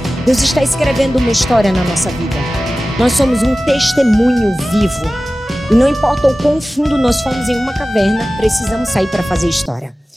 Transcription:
Already playing: E4 G4 B4 E5
0.04 E1 E2 B2, snare, closed hi-hat, shaker
0.15 E1 E2 B2, shaker
0.27 E1 E2 B2, closed hi-hat, shaker
0.38 G1 G2 D3, kick
0.49 E1 E2 B2, closed hi-hat, shaker
0.72 E4 G4 B4, closed hi-hat, shaker
0.83 E1 E2 B2, kick, closed hi-hat, shaker
0.95 E1 E2 B2, snare, closed hi-hat, shaker
1.06 shaker
1.17 A1 A2 E3, kick, closed hi-hat, shaker
1.29 muted overdriven electric guitar stroke, muted distorted electric guitar stroke, muted fingered electric bass stroke, closed hi-hat
1.40 E1 E2 B2 E4 G4 B4, kick, closed hi-hat, shaker
1.51 E1 E2 B2, shaker
1.63 closed hi-hat, shaker
1.74 D2 D3 A3, kick, closed hi-hat, shaker
1.85 A1 A2 E3, snare, closed hi-hat, shaker
1.98 E1 E2 B2, shaker
2.08 E1 E2 B2, closed hi-hat, shaker
2.19 E1 E2 B2, shaker
2.31 A1 A2 E3 A3, kick, closed hi-hat, shaker
2.43 snare, shaker
2.54 B1 B2 F#3 E4 G4 D5 E5, kick, closed hi-hat, shaker
2.65 A#1 A#2 F3, closed hi-hat, shaker
2.76 A1 A2 E3 B5, snare, shaker
2.87 B1 B2 F#3, high tom, shaker
2.99 D2 D3 A3, mid tom, shaker
3.10 B1 B2 F#3, floor tom, shaker
3.22 E1 E5, kick, closed hi-hat
3.45 G1, kick, closed hi-hat
3.57 E1, closed hi-hat
3.68 F#5, snare, closed hi-hat
3.81 E1
3.90 closed hi-hat
4.13 G5, kick, closed hi-hat
4.37 E1, closed hi-hat
4.58 D2 E5, snare, closed hi-hat
4.72 E1
4.81 G1, kick, closed hi-hat
4.95 E1
5.04 E1 B4, kick, closed hi-hat
5.26 E1, closed hi-hat
5.41 muted fingered electric bass stroke
5.48 E1 C#5, snare, closed hi-hat
5.63 E1
5.70 G1 D5, kick, closed hi-hat
5.84 snare
5.95 closed hi-hat
6.17 A#1, kick, closed hi-hat
6.29 E1, closed hi-hat
6.39 B1, snare, closed hi-hat
6.62 closed hi-hat
6.83 E1 E5, kick, closed hi-hat
7.08 G1, kick, closed hi-hat
7.20 E1, closed hi-hat
7.28 F#5, snare, closed hi-hat
7.43 E1
7.53 closed hi-hat
7.66 snare
7.72 G5, closed hi-hat
7.76 kick
7.98 E1, closed hi-hat
8.17 A5, closed hi-hat
8.21 D2, snare
8.34 E1
8.41 G1 G5, kick, closed hi-hat
8.58 E1
8.65 E1 E5, kick, closed hi-hat
8.87 E1 C#5, closed hi-hat
9.03 muted fingered electric bass stroke
9.12 E1, snare, closed hi-hat
9.25 E1
9.36 G1, kick, closed hi-hat
9.58 closed hi-hat

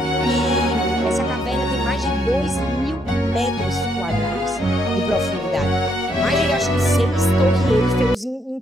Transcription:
Already playing: D#2 F#3 C#4 F#4 A#4 F#5
0.21 A#5
0.46 G#5
0.72 F#5
0.97 F#3 C#4 F#4 A#4 C#5
1.24 D#5
1.49 C#2 F#3 C#4 F#4 C#5 A#5
2.01 F2 F#3 C#4 F#4 C#5 G#5
2.28 F#2
2.54 C#2 F2 G#3 C#4 F4 C#5
3.06 F#1 F#2 F#3 C#4 A#4 C#5 F#5
3.33 A#3 F#4 A#4 G#5
3.58 F#1 F#2 F#3 C#4 A#4 C#5 F#5
3.84 A#3 F#4 A#4
4.09 G#1 G#2 G#3 F4 G#4 B4 F5
4.35 B3 F4 G#4
4.60 F#1 F#2 F#3 C#4 A#4 C#5 D#5
4.85 A#3 F#4 A#4
5.09 F#1 F#2 F#3 C#4 A#4 C#5
5.35 A#3 F#4 A#4 C#5
5.60 F#1 F#2 F#3 C#4 A#4 C#5 F#5
5.86 A#3 F#4 A#4
6.10 E1 E2 G3 C#4 G4 C#5 E5
6.61 F#1 F#2 B3 D4 F#4 B4
6.87 D5
7.12 F#1 F#2 F#3 E4 F#4 A#4 C#5
7.63 B1 B2 F#3 D4 F#4 B4

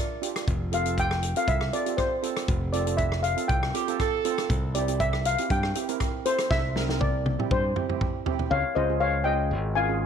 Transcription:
Already playing: D5
0.22 D4 F4 G4, closed hi-hat
0.36 cross-stick, closed hi-hat
0.48 F1, kick, closed hi-hat
0.72 C4 F4 A4 F5, closed hi-hat
0.85 C4 F4 A4, closed hi-hat
0.98 G5, kick, closed hi-hat
1.11 cross-stick
1.23 closed hi-hat
1.36 C4 F4 A4 F5, closed hi-hat
1.48 C2 E5, kick, closed hi-hat
1.61 cross-stick
1.73 C4 F4 A4 D5, closed hi-hat
1.86 C4 F4 G4, closed hi-hat
1.97 C5, kick, cross-stick, closed hi-hat
2.23 C4 F4 A4, closed hi-hat
2.37 cross-stick, closed hi-hat
2.48 F1, kick, closed hi-hat
2.73 C4 F4 A4 D5, closed hi-hat
2.87 C4 F4 A4, closed hi-hat
2.97 E5, kick, closed hi-hat
3.12 cross-stick
3.23 F5, closed hi-hat
3.37 C4 F4 A4, closed hi-hat
3.48 C2 G5, kick, closed hi-hat
3.63 cross-stick
3.74 C4 F4 G4 A4, closed hi-hat
3.88 C4 F4 A4, closed hi-hat
4.00 A4, kick, cross-stick, closed hi-hat
4.25 C4 F4 A4, closed hi-hat
4.38 cross-stick, closed hi-hat
4.50 C2, kick, closed hi-hat
4.75 C4 E4 G4 D5, closed hi-hat
4.88 C4 E4 G4, closed hi-hat
5.00 E5, kick, closed hi-hat
5.13 cross-stick
5.25 F5, closed hi-hat
5.38 C4 E4 G4, closed hi-hat
5.50 G2 G5, kick, closed hi-hat
5.63 cross-stick
5.75 C4 E4 G4, closed hi-hat
5.89 C4 E4 A#4, closed hi-hat
6.00 kick, cross-stick, closed hi-hat
6.25 C4 E4 A4 C5, closed hi-hat
6.39 cross-stick, closed hi-hat
6.51 C2 E5, kick, snare
6.76 C4 E4 A#4, snare
6.89 C4 E4 A#4, snare
7.01 D5, kick, high tom
7.26 high tom
7.39 C4 E4 G4, mid tom
7.51 G2 C5, kick, mid tom
7.76 C4 E4 G4, mid tom
7.89 C4 E4 G4, mid tom
8.01 kick, mid tom
8.26 C4 E4 G4, floor tom
8.39 floor tom
8.51 C#2 C#5 F5
8.75 C#2 C#4 F4 G#4 C5 D#5
8.90 C#4 F4 G#4
9.00 C#5 F5
9.24 C#4 F4 G#4 D#5 G5
9.51 G#1
9.75 C#4 F4 G#4 F5 G#5
9.89 C#4 F4 G#4

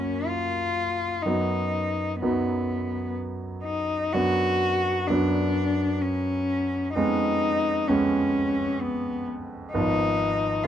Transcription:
Already playing: F#2 A#3 C#4 F#4
0.27 F4
1.22 F#2 B3 D#4
1.26 F#3 D#4
2.21 F#2 F#3 B3 D#4
3.64 D#4
4.13 F#2 F#3 B3 D4 F#4
5.07 F#2 F#3 B3 D4
6.01 C#4
6.94 F2 G#3 B3 C#4 D#4
7.88 F2 G#3 B3 C#4
8.81 B3
9.73 G#1 F3 B3 D#4 F4
10.63 F4

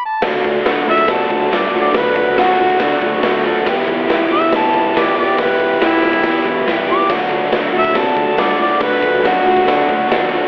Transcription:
0.05 A5
0.22 D2 D3 F#3 A3, kick, snare, crash
0.26 D4 F#4
0.44 D2, kick
0.64 D2 D3 F#3 A3 D4 F#4, snare, open hi-hat
0.87 D2 D4 F#4
0.91 A3 E5
0.98 kick
1.08 C3 F#3 A3 D4 F#4, kick, snare, open hi-hat
1.12 A5
1.30 D2, kick
1.51 G2 F#3 A3 D4 F#4 D5, snare, open hi-hat
1.74 A2 A3 D4 F#4
1.81 D5
1.92 D2 D3 F#3 A3 D4 F#4, kick, snare, open hi-hat
1.97 B4
2.16 D2, kick
2.37 F#2 D3 F#3 A3 D4 F#4, snare, open hi-hat
2.59 D2 A3 D4 F#4
2.70 kick
2.79 D3 F#3 A3 D4 F#4, kick, snare, open hi-hat
3.02 D2, kick
3.23 D2 F#3 A3 D4 F#4, snare, open hi-hat
3.45 A3 D4 F#4
3.66 E1 E3 B3 E4 G4, kick, snare, crash
3.88 E1, kick
4.08 E1 E3 B3 E4, snare, open hi-hat
4.12 G4
4.30 E1 B3 E4 G4 E5
4.42 kick
4.52 D2 E3 B3 E4, kick, snare, open hi-hat
4.56 G4 A5
4.74 E1, kick
4.94 A1 E3 B3 E4 G4, snare, open hi-hat
4.99 D5
5.16 B1 B3 E4 G4 D5
5.38 E1 E3 B3 E4 G4 B4, kick, snare, open hi-hat
5.59 E1, kick
5.80 G1 E3 B3 E4 G4, snare, open hi-hat
5.85 E4
6.02 E1 B3 E4 G4
6.13 kick
6.23 E2 E3 B3 E4 G4, kick, snare, open hi-hat
6.45 E1, kick
6.66 C2 E3 B3 E4 G4, snare, open hi-hat
6.87 B3 E4 G4 D6
7.09 D2 D3 F#3 A3 D4 F#4, kick, snare, crash
7.30 D2, kick
7.52 D2 D3 F#3 A3 D4 F#4, snare, open hi-hat
7.73 D2 A3 D4 F#4
7.79 E5
7.84 kick
7.94 C3 F#3 A3 D4 F#4 A5, kick, snare, open hi-hat
8.16 D2, kick
8.36 G2 F#3 A3 D4 F#4 D5, snare, open hi-hat
8.59 A2 A3 D4 F#4 D5
8.79 D2 D3 F#3 A3 D4 F#4 B4, kick, snare, open hi-hat
9.03 D2, kick
9.23 F#2 D3 F#3 A3 D4 F#4, snare, open hi-hat
9.27 F#4
9.43 D2 A3 D4 F#4
9.57 kick
9.64 D3 F#3 A3 D4 F#4, kick, open hi-hat
9.68 snare
9.89 D2, kick
10.08 D#2 F#3 A3 D4 F#4, snare, open hi-hat
10.29 A3 D4 F#4

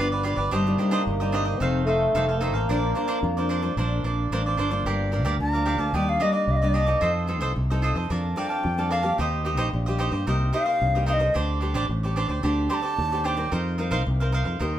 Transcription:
Already playing: G1
0.00 D3 F3 B3 D4
0.12 G4 B4 D5
0.23 F3 B3 D4 F4 G4 B4 D5
0.36 G1 G4 B4 D5
0.51 G1 C3 G3 A#3 C4 D4 D#4 G4 C5 D#5
0.67 G3 C4 D#4
0.78 G3 C4 D4 D#4 G4 C5 D#5
0.91 D4 G4 C5 D#5
1.07 G1 C3
1.20 G3 C4 D#4 G4 C5 D#5
1.32 D4 G4 C5 D#5
1.45 G4 C5 D#5
1.59 F1 F2 D#3 A3 C4 D#4 A4 C5 F5
1.85 A3 D#4 A4 C5 F5
2.15 F1 C3 D#3 A3 C4 D#4 A4 C5 F5
2.28 A4 C5 F5
2.40 D#3 A3 A#3 C4 D#4 A4 C5 F5
2.54 A1 A4 C5 F5
2.69 A#1 A#2 F3 C4 D4 A#4 C5 D5
2.95 F3 C4 D4 A#4 C5 D5
3.08 D4 A#4 C5 D5
3.23 F2 F3
3.37 F3 C4 D4 A#4 C5 D5
3.49 D4 A#4 C5 D5
3.62 F3 C4 D4 A#4 C5 D5
3.77 A#1 A#2 F3 C4 D4 A#4 C5 D5
4.03 A#1 D4 A#4 C5 D5
4.31 A1 F3 C4 D4 A#4 C5 D5
4.46 A#4 C5 D5
4.57 G1 F3 C4 D4 A#4 C5 D5
4.71 F3 A#3 D4 A#4 C5 D5
4.85 G1 G2 G4 A#4 D5 F5
5.12 F3 A#3 D4 G4 A#4 D5 F5
5.24 D2 G4 A#4 D5 F5
5.39 D2 D3 A#5
5.53 F3 A#3 D4 A#4 D5 F5
5.65 G4 A#4 D5 F5
5.78 D2 A#4 D5 F5 A5
5.93 D#2 D#3 G3 A#3 D4 G4 D5 D#5 G5
6.09 F5
6.20 G3 A#3 D4 G4 D5 D#5
6.32 G4 D5 D#5
6.47 C2 A#2 F5
6.56 D#5
6.62 G3 A#3 D4 G4 D5 D#5
6.68 D5
6.73 D4 G4 D5 D#5
6.86 C4 D#4 G4 A4 D5 D#5
7.01 F2 F3 F4 A4 C5 D#5
7.27 C4 D#4 F4 A4 C5 D#5
7.41 C2 F4 A4 C5 D#5
7.56 C2 C3
7.70 C4 D#4 A4 C5 D#5
7.82 F4 A4 C5 D#5
7.95 F2 A4 C5 D#5
8.10 F2 F3 C4 D4 A4 A#4 D5 F5 A5
8.36 C4 D4 A4 A#4 D5 F5 G5 A5
8.49 D5 F5 A5
8.63 F2 F3
8.78 C4 D4 A4 D5 F5 A5
8.91 A#4 D5 F5 A5
9.02 A#3 C4 G4 D5 F5 A5
9.18 D#2 D#3 D#4 G4 C5 D#5
9.45 A#3 C4 D#4 G4 C5 D#5
9.57 A#1 D#4 G4 C5 D#5
9.73 A#1 A#2
9.86 A#3 C4 G4 C5 D#5
9.99 D#4 G4 C5 D#5
10.11 G2 G4 C5 D#5
10.27 C2 C3 A#3 D#4 G4 A#4 C5 D#5
10.53 A#3 D#4 G4 A#4 C5 D#5 F5
10.66 A#4 C5 D#5
10.81 C2 G2
10.95 A#3 D#4 G4 A#4 C5 D#5
11.06 D#4 A#4 C5 D#5 F5
11.13 D#5
11.19 C4 G4 A4 A#4 C5 D#5
11.34 D2 D3 D4 G4 C5 D5
11.61 C4 D4 G4 A4 C5 D5
11.74 A1 D4 G4 C5 D5
11.89 A1 A2
12.03 C4 G4 A4 C5 D5
12.16 D4 G4 C5 D5
12.28 D2 G4 C5 D5
12.43 D2 D3 C4 D4 G4 A4 C5 D5
12.69 C4 D4 G4 A4 C5 D5 C6
12.74 A5
12.82 G4 C5 D5
12.98 D#2 A2
13.12 C4 G4 A4 C5 D5
13.24 D4 G4 C5 D5 G5
13.36 C4 D#4 G4 A#4 C5 D5
13.52 F2 F3 D#4 A#4 C5 F5
13.78 C4 D#4 A#4 C5 F5
13.91 C2 D#4 A#4 C5 F5
14.06 C2 C3
14.20 C4 D#4 A#4 C5 F5
14.32 D#4 A#4 C5 F5
14.44 F2 A#4 C5 F5
14.59 D#2 D#3 C4 D#4 G4 A#4 C5 D#5

